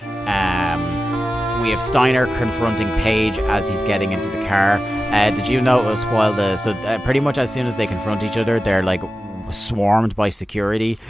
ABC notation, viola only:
X:1
M:6/8
L:1/8
Q:3/8=50
K:Bblyd
V:1 name="Viola"
D3 F2 G | E3 G2 E | D3 F2 C | ^C4- C z |]